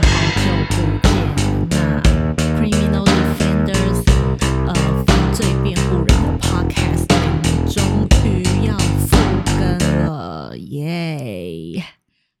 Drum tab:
CC |x-----|------|------|------|
HH |-xxxxx|xxxxxx|xxxxxx|xxxxxx|
SD |---o--|---o--|---o--|---o--|
BD |o--o--|o-----|o--o--|o-----|

CC |------|
HH |xxxxxx|
SD |---o--|
BD |o--o--|